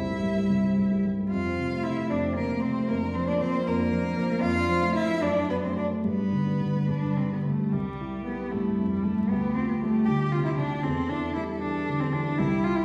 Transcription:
0.00 0.48 C2 soft
0.00 0.18 G2 soft
0.00 0.64 C4 soft
0.00 1.03 E4 medium
0.00 1.03 E5 medium
0.10 0.32 G3 soft
0.23 0.45 G2 soft
0.38 0.59 G3 soft
0.50 1.29 C2 soft
0.64 0.86 C4 soft
0.78 1.00 G2 soft
0.92 1.13 G3 soft
1.05 1.27 G2 soft
1.19 1.32 G3 soft
1.31 2.10 F2 soft
1.31 1.85 F4 medium
1.31 1.86 F5 medium
1.46 1.67 C4 soft
1.59 1.80 C3 soft
1.73 1.93 A3 soft
1.83 2.06 C3 soft
1.83 2.11 E4 medium
1.83 2.10 E5 medium
1.98 2.19 A3 soft
2.10 2.87 F2 soft
2.10 2.37 D4 medium
2.10 2.18 D5 medium
2.25 2.45 C4 soft
2.36 2.58 C3 soft
2.36 2.63 A#3 medium
2.36 2.62 A#4 medium
2.51 2.71 A3 soft
2.62 2.84 C3 soft
2.62 2.87 C4 medium
2.62 2.90 C5 medium
2.77 2.90 A3 soft
2.88 3.66 F2 medium
2.88 2.96 A#3 medium
2.88 3.17 A#4 medium
3.03 3.23 D4 soft
3.14 3.36 F3 medium
3.14 3.27 C4 medium
3.14 3.30 C5 medium
3.27 3.49 A#3 soft
3.27 3.39 D4 medium
3.27 3.43 D5 medium
3.40 3.62 F3 medium
3.40 3.65 C4 medium
3.40 3.69 C5 medium
3.54 3.74 A#3 soft
3.65 4.41 F2 medium
3.65 4.43 A#3 medium
3.65 4.43 A#4 medium
3.80 4.00 D4 medium
3.92 4.13 F3 medium
4.05 4.25 A#3 medium
4.17 4.38 F3 medium
4.31 4.43 A#3 medium
4.41 5.20 F2 medium
4.41 4.95 F4 medium
4.41 4.94 F5 medium
4.56 4.77 D4 soft
4.69 4.90 F3 medium
4.82 5.04 A3 soft
4.95 5.17 F3 soft
4.95 5.24 E4 medium
4.95 5.24 E5 medium
5.08 5.22 A3 soft
5.22 6.02 F#2 medium
5.22 5.52 D4 medium
5.22 5.49 D5 medium
5.36 5.58 D4 soft
5.49 5.71 F#3 soft
5.49 5.66 B3 medium
5.49 5.55 B4 medium
5.63 5.85 A3 soft
5.63 5.77 C4 medium
5.63 5.77 C5 medium
5.77 5.99 F#3 soft
5.77 5.86 D4 medium
5.77 5.86 D5 medium
5.90 6.05 A3 soft
6.05 6.87 G2 soft
6.05 6.88 B3 medium
6.05 7.42 B4 medium
6.19 6.41 D4 soft
6.32 6.55 D3 soft
6.47 6.69 G3 soft
6.61 6.83 D3 soft
6.75 6.97 G3 soft
6.88 7.70 G2 soft
6.88 7.18 D4 medium
7.03 7.25 D4 soft
7.17 7.39 D3 soft
7.17 7.31 C4 soft
7.32 7.54 G3 soft
7.32 7.38 B3 medium
7.45 7.68 D3 soft
7.45 7.75 A3 medium
7.60 7.73 G3 soft
7.73 9.27 C2 soft
7.73 8.25 G3 medium
7.73 8.54 G4 soft
8.01 8.42 E4 soft
8.26 8.69 G3 soft
8.26 8.53 B3 medium
8.51 8.94 G2 soft
8.51 8.91 A3 medium
8.51 9.30 E4 soft
8.79 9.05 F2 soft
8.91 9.04 G3 medium
9.03 9.31 G2 soft
9.03 9.31 A3 medium
9.30 10.81 D2 soft
9.30 9.55 B3 medium
9.30 10.06 G4 soft
9.55 9.68 C4 medium
9.55 9.98 F4 soft
9.68 9.74 B3 medium
9.82 10.23 G3 soft
9.82 10.07 A3 medium
10.06 10.49 D3 soft
10.06 10.33 G4 medium
10.06 10.86 G4 soft
10.32 10.59 C3 soft
10.32 10.44 F4 medium
10.44 10.50 E4 medium
10.57 10.85 D3 soft
10.57 10.85 D4 medium
10.83 12.35 E2 medium
10.83 11.10 C4 medium
10.83 12.38 A4 soft
11.09 11.34 D4 medium
11.09 11.52 E4 soft
11.34 11.78 G3 soft
11.34 11.42 E4 medium
11.60 12.03 E3 soft
11.60 12.02 D4 medium
11.89 12.14 D3 soft
12.00 12.14 C4 medium
12.13 12.39 E3 soft
12.13 12.39 D4 medium
12.38 12.84 C2 medium
12.38 12.66 E4 medium
12.38 12.84 G4 medium
12.64 12.84 E4 soft
12.64 12.77 F4 medium
12.76 12.84 E4 medium

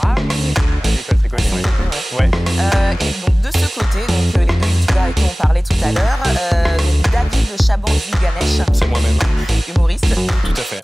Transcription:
0.03 0.14 D2 medium
0.03 kick loud
0.17 0.53 D2 medium
0.17 cross-stick medium
0.30 cross-stick medium
0.30 open hi-hat loud
0.57 0.79 D2 medium
0.57 kick loud
0.57 clap loud
0.84 0.95 A1 medium
0.84 open hi-hat medium
1.11 kick loud
1.38 1.49 D1 medium
1.38 kick medium
1.38 open hi-hat loud
1.52 1.73 F#2 medium
1.65 kick loud
1.65 clap loud
1.79 1.90 D1 medium
1.92 open hi-hat loud
2.19 2.30 F2 medium
2.19 kick loud
2.33 2.69 F2 loud
2.33 cross-stick medium
2.46 cross-stick medium
2.46 open hi-hat loud
2.73 2.95 F2 medium
2.73 kick loud
2.73 clap loud
3.00 3.11 D2 medium
3.00 open hi-hat medium
3.27 kick loud
3.54 3.65 F2 medium
3.54 open hi-hat loud
3.81 kick loud
3.81 clap loud
4.08 4.30 F2 loud
4.08 open hi-hat medium
4.35 4.46 F2 medium
4.35 kick loud
4.49 4.85 F2 loud
4.49 cross-stick medium
4.63 cross-stick medium
4.63 open hi-hat loud
4.89 5.11 F2 medium
4.89 kick loud
4.89 clap loud
5.16 5.27 D2 medium
5.16 open hi-hat medium
5.43 kick loud
5.70 5.81 F1 medium
5.70 kick medium
5.70 open hi-hat medium
5.84 6.06 A2 medium
5.97 kick loud
5.97 clap loud
6.25 6.36 C2 loud
6.25 open hi-hat medium
6.51 6.62 D2 medium
6.51 kick loud
6.65 7.01 D2 loud
6.65 cross-stick medium
6.79 cross-stick medium
6.79 open hi-hat loud
7.05 7.27 D2 medium
7.05 kick loud
7.05 clap loud
7.33 7.44 A1 medium
7.33 open hi-hat medium
7.60 kick loud
7.87 7.98 D2 medium
7.87 open hi-hat loud
8.14 kick loud
8.14 clap loud
8.41 8.62 D2 loud
8.41 open hi-hat medium
8.68 8.79 D2 medium
8.68 kick loud
8.81 9.17 D2 loud
8.81 cross-stick medium
8.95 cross-stick medium
8.95 open hi-hat loud
9.22 9.43 D2 loud
9.22 kick loud
9.22 clap loud
9.49 9.60 A1 medium
9.49 open hi-hat medium
9.76 kick loud
10.03 10.14 D1 medium
10.03 kick medium
10.03 open hi-hat medium
10.16 10.38 F#2 medium
10.30 kick loud
10.30 clap loud
10.43 10.54 D1 medium
10.57 open hi-hat medium

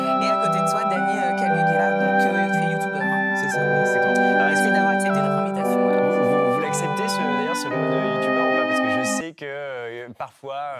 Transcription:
0.00 0.29 C3 medium
0.00 3.50 G3 medium
0.00 0.20 C4 soft
0.00 0.97 E5 loud
0.00 3.50 G5 medium
0.19 0.47 G3 soft
0.45 0.72 E3 medium
0.70 0.98 G3 soft
0.96 1.24 C4 medium
0.96 1.47 F#5 medium
1.22 1.49 G3 soft
1.46 3.00 G5 medium
1.50 2.35 G2 medium
1.50 1.75 E3 medium
1.73 2.02 G3 medium
2.01 2.29 C4 medium
2.27 2.55 G3 medium
2.54 2.80 E3 medium
2.78 3.05 G3 soft
3.00 3.31 C4 medium
3.00 3.53 A5 medium
3.30 3.55 G3 medium
3.52 4.41 B2 medium
3.52 3.83 D3 medium
3.52 7.41 G3 medium
3.52 5.12 G5 medium
3.52 7.42 G5 medium
3.81 4.08 G3 soft
4.07 4.35 B3 medium
4.34 4.61 D4 medium
4.59 4.87 B3 soft
4.86 5.15 G3 soft
5.10 5.40 D3 medium
5.10 5.44 E5 medium
5.39 5.62 G3 soft
5.59 5.91 B3 medium
5.59 6.66 D5 medium
5.63 6.50 B2 medium
5.89 6.16 D4 medium
6.15 6.42 B3 soft
6.40 6.69 G3 soft
6.64 6.95 D3 medium
6.64 7.70 B4 medium
6.93 7.22 G3 soft
7.20 7.49 B3 medium
7.47 7.73 D4 medium
7.71 8.60 C3 medium
7.71 8.01 D#3 medium
7.71 9.21 C4 medium
7.71 9.21 D#5 medium
7.71 9.21 G#5 medium
8.00 8.27 G#3 medium
8.26 8.55 C4 medium
8.53 8.79 D#4 soft
8.78 9.07 C4 soft
9.05 9.21 G#3 soft

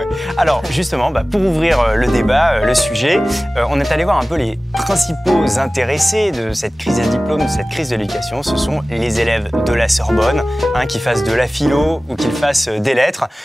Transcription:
0.00 0.11 A4 medium
0.11 1.13 C2 medium
0.11 1.67 A#4 medium
0.11 brush sweep soft
0.11 kick soft
0.29 snare soft
0.46 snare soft
0.64 snare medium
0.64 hi-hat pedal medium
1.17 1.67 G1 medium
1.17 brush sweep soft
1.17 kick soft
1.70 2.19 G1 medium
1.70 snare soft
1.70 hi-hat pedal soft
2.07 2.22 G#3 medium
2.07 2.22 C4 medium
2.07 2.22 D#4 medium
2.07 2.22 G4 medium
2.07 snare soft
2.23 2.73 F1 medium
2.23 brush sweep soft
2.23 kick soft
2.62 2.77 D#5 medium
2.76 3.26 C2 medium
2.76 3.13 D5 medium
2.76 snare medium
2.76 hi-hat pedal medium
3.14 3.28 G#3 medium
3.14 3.29 C4 medium
3.14 3.29 D#4 medium
3.14 3.29 G4 medium
3.14 3.79 F5 medium
3.30 4.32 C2 medium
3.30 brush sweep soft
3.30 kick soft
3.83 4.19 D#5 medium
3.83 snare soft
3.83 hi-hat pedal soft
4.20 snare soft
4.36 5.39 A#1 medium
4.36 brush sweep soft
4.36 kick soft
4.74 4.90 G5 medium
4.89 5.26 F5 medium
4.89 snare medium
4.89 hi-hat pedal medium
5.26 5.41 G#3 medium
5.26 5.42 C4 medium
5.26 5.42 D4 medium
5.26 5.42 G4 medium
5.26 5.94 G#5 medium
5.26 snare soft
5.42 6.28 F2 medium
5.42 brush sweep soft
5.42 kick soft
5.96 6.33 G5 medium
5.96 snare soft
5.96 hi-hat pedal soft
6.32 muted upright bass stroke soft
6.32 snare soft
6.49 7.35 D#2 medium
6.49 brush sweep soft
6.49 kick soft
6.86 7.53 G3 medium
6.86 7.53 A#3 medium
6.86 7.53 D4 medium
6.86 7.53 F4 medium
6.86 7.03 F5 medium
7.02 7.39 D#5 medium
7.02 snare medium
7.02 hi-hat pedal medium
7.39 7.54 D2 medium
7.39 8.06 G5 medium
7.39 snare soft
7.55 8.41 A#1 medium
7.55 brush sweep soft
7.55 kick soft
8.08 8.33 F5 medium
8.08 snare soft
8.08 hi-hat pedal soft
8.46 8.61 C#2 medium
8.46 8.61 F3 medium
8.46 8.61 G#3 medium
8.46 8.61 C4 medium
8.46 8.61 E4 medium
8.62 9.64 D2 medium
8.62 brush sweep soft
8.62 kick soft
9.15 snare medium
9.15 hi-hat pedal soft
9.53 9.67 F3 medium
9.53 9.68 G#3 medium
9.53 9.68 B3 medium
9.53 9.68 D#4 medium
9.68 10.71 C#2 medium
9.68 brush sweep soft
9.68 kick soft
10.09 10.23 F4 medium
10.21 snare medium
10.21 hi-hat pedal medium
10.26 10.60 G#4 medium
10.59 10.77 B4 loud
10.59 snare soft
10.75 11.78 C2 medium
10.75 brush sweep soft
10.75 kick soft
10.80 11.13 A#4 medium
11.14 11.23 G4 medium
11.28 snare medium
11.28 hi-hat pedal medium
11.65 11.80 D#3 medium
11.65 11.80 F3 medium
11.65 11.80 A#3 medium
11.65 11.80 D4 medium
11.81 12.67 D#2 medium
11.81 brush sweep soft
11.81 kick soft
12.18 12.33 D#3 medium
12.18 12.33 F3 medium
12.18 12.34 A#3 medium
12.18 12.34 D4 medium
12.18 snare medium
12.34 snare soft
12.34 hi-hat pedal soft

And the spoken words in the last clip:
Alors justement, bah, pour ouvrir euh, le débat, euh, le sujet, euh, on est allé voir un peu les principaux intéressés de cette crise des diplômes, de cette crise de l'éducation. Ce sont les élèves de la Sorbonne, hein, qui fassent de la philo ou qu'ils fassent des lettres.